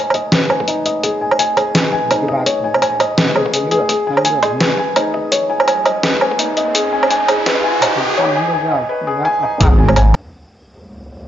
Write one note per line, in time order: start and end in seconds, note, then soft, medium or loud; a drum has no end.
0.00 0.68 D#4 medium
0.00 1.04 G#4 medium
0.00 0.32 B4 medium
0.00 2.46 C#5 loud
0.00 0.14 D#5 medium
0.00 0.50 G#5 loud
0.10 0.25 D#5 medium
0.10 kick medium
0.10 closed hi-hat soft
0.10 low woodblock medium
0.32 0.48 B4 medium
0.32 snare loud
0.32 closed hi-hat medium
0.50 0.67 G#5 medium
0.50 low woodblock soft
0.60 kick loud
0.68 0.84 D#4 medium
0.68 closed hi-hat medium
0.86 0.97 D#5 medium
0.86 closed hi-hat soft
1.03 1.21 G#4 medium
1.03 kick loud
1.03 closed hi-hat medium
1.21 1.38 G#5 medium
1.31 low woodblock medium
1.39 1.55 G#5 loud
1.39 closed hi-hat medium
1.57 1.73 G#4 medium
1.57 kick loud
1.57 closed hi-hat soft
1.57 low woodblock medium
1.75 1.91 B4 medium
1.75 snare loud
1.75 closed hi-hat medium
1.93 2.10 G#5 medium
2.11 2.27 D#4 medium
2.11 closed hi-hat medium
2.11 low woodblock medium
2.28 2.40 D#5 medium
2.28 kick medium
2.46 2.63 C#5 loud
2.46 kick loud
2.46 closed hi-hat medium
2.64 2.80 G#5 medium
2.74 low woodblock medium
2.82 2.99 G#5 medium
2.82 closed hi-hat medium
2.82 low woodblock medium
3.00 3.11 D#5 medium
3.00 kick medium
3.00 closed hi-hat soft
3.00 low woodblock medium
3.17 3.34 B4 medium
3.17 snare loud
3.17 closed hi-hat medium
3.35 3.52 G#4 medium
3.35 low woodblock soft
3.46 kick loud
3.53 3.70 G#4 medium
3.53 closed hi-hat medium
3.71 3.87 G#4 loud
3.71 closed hi-hat soft
3.89 4.06 G#4 medium
3.89 kick loud
3.89 closed hi-hat medium
3.89 riser medium
4.07 4.23 G#5 medium
4.17 low woodblock medium
4.25 4.41 G#5 loud
4.25 closed hi-hat medium
4.43 4.59 G#4 medium
4.43 kick loud
4.43 closed hi-hat soft
4.43 low woodblock medium
4.60 4.77 B4 medium
4.60 snare loud
4.60 closed hi-hat medium
4.78 4.96 G#5 medium
4.96 5.13 D#4 medium
4.96 closed hi-hat medium
4.96 low woodblock medium
5.14 5.25 D#5 medium
5.14 kick medium
5.32 5.48 C#5 loud
5.32 kick loud
5.32 closed hi-hat medium
5.50 5.66 G#5 medium
5.60 low woodblock medium
5.67 5.85 G#5 medium
5.67 closed hi-hat medium
5.67 low woodblock medium
5.85 5.97 D#5 medium
5.85 kick medium
5.85 closed hi-hat soft
5.85 low woodblock medium
6.03 6.20 B4 medium
6.03 snare loud
6.03 closed hi-hat medium
6.21 6.38 G#5 medium
6.21 low woodblock medium
6.31 kick loud
6.39 6.55 D#4 medium
6.39 closed hi-hat medium
6.57 6.68 D#5 medium
6.57 closed hi-hat soft
6.75 6.92 G#4 medium
6.75 kick loud
6.75 closed hi-hat medium
6.93 7.09 G#5 medium
7.03 low woodblock medium
7.10 7.27 G#5 loud
7.10 closed hi-hat medium
7.28 7.45 G#4 medium
7.28 kick loud
7.28 closed hi-hat soft
7.28 low woodblock medium
7.46 7.63 B4 medium
7.46 snare loud
7.46 closed hi-hat medium
7.64 7.81 G#5 medium
7.82 7.98 D#4 medium
7.82 closed hi-hat medium
7.82 low woodblock medium
8.00 8.11 D#5 medium
8.00 kick medium
8.18 8.34 C#5 loud
8.36 8.52 G#5 medium
8.53 8.71 G#5 medium
8.71 8.83 D#5 medium
8.89 9.06 B4 medium
9.07 9.18 G#4 loud
9.25 9.41 G#5 loud
9.43 9.59 D#4 medium
9.61 10.15 G#1 medium
9.61 9.78 G#4 medium
9.61 kick loud
9.61 closed hi-hat medium
9.61 impact medium
9.79 9.95 G#5 medium
9.89 low woodblock medium
9.96 10.13 G#5 loud
9.96 closed hi-hat medium
9.96 low woodblock medium